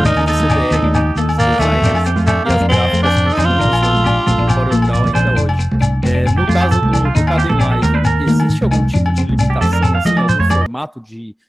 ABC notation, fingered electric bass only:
X:1
M:4/4
L:1/16
Q:1/4=135
K:Fmix
V:1 name="Fingered electric bass" clef=bass
E,, E,,4- E,, E,, E,,3 E,,4 E,,2 | F,, F,,4- F,, F,, F,,3 F,,4 F,,2 | B,,, B,,,4- B,,, B,,, B,,,3 B,,,4 B,,,2 | F,,,3 C,,3 F,,,4 F,,3 C,,3 |
E,,3 B,,,3 E,,4 E,3 C,,3 | F,,3 C,,3 F,,4 F,3 F,,3 |]